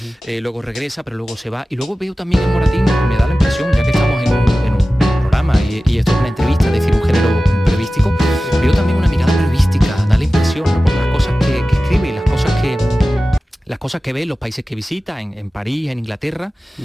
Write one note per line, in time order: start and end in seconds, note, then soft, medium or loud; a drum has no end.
0.21 closed hi-hat medium
0.75 closed hi-hat medium
1.28 closed hi-hat medium
1.81 closed hi-hat medium
2.34 2.61 B1 medium
2.34 2.93 F#3 medium
2.34 2.93 C#4 medium
2.34 2.93 D4 medium
2.34 2.85 A4 medium
2.34 2.93 B4 medium
2.34 kick loud
2.34 snare loud
2.34 closed hi-hat medium
2.66 kick medium
2.66 closed hi-hat medium
2.77 3.13 B1 medium
2.87 3.03 D4 medium
2.87 3.04 F#4 medium
2.87 3.38 B4 medium
2.87 3.04 C#5 medium
2.87 snare loud
2.87 closed hi-hat medium
3.19 3.51 C#2 medium
3.19 kick medium
3.19 closed hi-hat medium
3.40 3.78 C#5 medium
3.40 kick medium
3.40 snare loud
3.40 closed hi-hat medium
3.57 closed hi-hat soft
3.73 3.82 D2 medium
3.73 4.28 D5 loud
3.73 kick medium
3.73 closed hi-hat medium
3.84 3.92 B1 medium
3.84 closed hi-hat soft
3.93 4.08 A1 medium
3.93 4.10 D4 medium
3.93 4.10 F#4 loud
3.93 4.11 C#5 loud
3.93 snare medium
3.93 closed hi-hat loud
4.26 4.35 A1 medium
4.26 4.37 F#3 medium
4.26 4.37 C#4 medium
4.26 4.38 D4 medium
4.26 4.38 F#4 medium
4.26 closed hi-hat medium
4.31 4.78 B4 medium
4.38 4.46 A#1 medium
4.47 4.75 B1 medium
4.47 5.06 F#3 medium
4.47 5.06 C#4 medium
4.47 5.06 D4 medium
4.47 4.55 A4 medium
4.47 kick loud
4.47 snare loud
4.47 closed hi-hat medium
4.54 5.10 B4 medium
4.80 kick medium
4.80 closed hi-hat medium
4.90 5.26 B1 loud
5.01 5.16 D4 medium
5.01 5.17 F#4 medium
5.01 5.17 C#5 loud
5.01 snare loud
5.01 closed hi-hat medium
5.33 5.64 C#2 loud
5.33 kick medium
5.33 closed hi-hat medium
5.54 kick medium
5.54 snare loud
5.54 closed hi-hat medium
5.70 closed hi-hat soft
5.86 5.95 D2 medium
5.86 kick medium
5.86 closed hi-hat medium
5.97 6.06 B1 medium
6.06 6.21 A1 medium
6.06 6.23 D4 medium
6.06 6.23 F#4 medium
6.06 6.24 C#5 medium
6.06 snare loud
6.06 closed hi-hat loud
6.39 6.49 D2 medium
6.39 6.51 F#3 medium
6.39 6.51 C#4 medium
6.39 6.51 D4 medium
6.39 6.51 A4 medium
6.39 snare soft
6.39 closed hi-hat medium
6.49 6.58 D#2 medium
6.60 6.88 E2 loud
6.60 7.19 G#3 medium
6.60 7.19 B3 medium
6.60 7.19 E4 medium
6.60 7.17 G#4 loud
6.60 6.68 A4 medium
6.60 kick loud
6.60 snare loud
6.60 closed hi-hat medium
6.66 7.22 B4 medium
6.93 kick medium
6.93 closed hi-hat medium
7.03 7.40 E2 loud
7.13 7.29 B3 medium
7.13 7.29 E4 medium
7.13 7.30 G#4 medium
7.13 7.68 B4 loud
7.13 snare loud
7.13 closed hi-hat medium
7.46 7.77 F#2 loud
7.46 kick medium
7.46 closed hi-hat medium
7.66 10.31 B4 medium
7.66 kick medium
7.66 snare loud
7.66 closed hi-hat medium
7.83 closed hi-hat soft
7.99 8.08 G#2 medium
7.99 kick medium
7.99 closed hi-hat medium
8.09 8.18 E2 medium
8.19 8.34 D2 medium
8.19 8.36 B3 medium
8.19 8.36 E4 loud
8.19 8.36 G#4 medium
8.19 snare medium
8.19 closed hi-hat loud
8.52 8.61 D2 medium
8.52 8.64 G#3 medium
8.52 8.64 B3 medium
8.52 8.64 E4 medium
8.52 8.64 B4 medium
8.52 snare soft
8.52 closed hi-hat medium
8.64 8.72 D#2 medium
8.73 9.01 E2 medium
8.73 9.33 G#3 medium
8.73 9.33 B3 medium
8.73 9.33 E4 medium
8.73 9.33 B4 medium
8.73 kick loud
8.73 snare loud
8.73 closed hi-hat medium
9.06 kick medium
9.06 closed hi-hat medium
9.16 9.52 E2 medium
9.27 9.43 B3 medium
9.27 9.43 E4 medium
9.27 9.43 G#4 medium
9.27 snare loud
9.27 closed hi-hat medium
9.59 9.77 F#2 medium
9.59 kick medium
9.59 closed hi-hat medium
9.81 kick medium
9.81 snare loud
9.81 closed hi-hat medium
9.97 10.11 G#2 medium
9.97 closed hi-hat medium
10.13 10.22 E2 medium
10.13 kick medium
10.13 closed hi-hat medium
10.23 10.32 D2 medium
10.23 closed hi-hat soft
10.33 10.48 E2 medium
10.33 10.50 B3 medium
10.33 10.50 E4 medium
10.33 10.50 G#4 medium
10.33 snare loud
10.33 closed hi-hat medium
10.64 10.75 F#2 medium
10.64 10.77 G#3 medium
10.64 10.77 B3 medium
10.64 10.77 E4 medium
10.64 10.77 G#4 medium
10.64 snare soft
10.64 closed hi-hat medium
10.76 10.85 E2 medium
10.86 11.15 B1 medium
10.86 11.46 B3 medium
10.86 10.94 C#4 soft
10.86 11.46 F#4 medium
10.86 11.42 B4 loud
10.86 11.46 C#5 medium
10.86 kick loud
10.86 snare loud
10.86 closed hi-hat medium
10.92 11.49 D4 medium
11.19 11.36 F#3 medium
11.19 11.36 D4 medium
11.19 11.36 F#4 medium
11.19 kick medium
11.19 closed hi-hat medium
11.30 11.66 B1 medium
11.40 11.67 A3 medium
11.40 11.67 C#4 medium
11.40 11.67 E4 medium
11.40 11.59 C#5 medium
11.40 snare loud
11.40 closed hi-hat medium
11.57 11.94 B4 loud
11.73 12.04 C#2 medium
11.73 12.24 F#3 medium
11.73 12.23 D4 medium
11.73 12.23 F#4 medium
11.73 kick medium
11.73 closed hi-hat medium
11.93 12.49 A4 medium
11.93 kick medium
11.93 snare loud
11.93 closed hi-hat medium
12.26 12.36 D2 medium
12.26 12.77 F#3 medium
12.26 12.77 D4 medium
12.26 12.77 F#4 medium
12.26 kick medium
12.26 closed hi-hat medium
12.36 12.46 B1 medium
12.36 closed hi-hat soft
12.47 12.61 A1 medium
12.47 12.66 F#4 medium
12.47 snare medium
12.47 closed hi-hat loud
12.64 13.00 A4 medium
12.79 12.89 A1 medium
12.79 12.91 B3 medium
12.79 12.91 D4 medium
12.79 12.91 F#4 medium
12.79 12.91 C#5 medium
12.79 closed hi-hat medium
12.90 12.99 A#1 medium
12.90 closed hi-hat soft
13.00 13.38 B3 medium
13.00 13.38 D4 medium
13.00 13.38 F#4 medium
13.00 13.18 G#4 loud
13.00 13.38 C#5 medium
13.00 kick loud
13.00 snare loud
13.00 closed hi-hat medium
13.17 13.38 F#4 medium
13.33 13.38 F#3 medium
13.33 13.38 D4 medium
13.33 13.38 F#4 medium
13.33 kick medium
13.33 closed hi-hat medium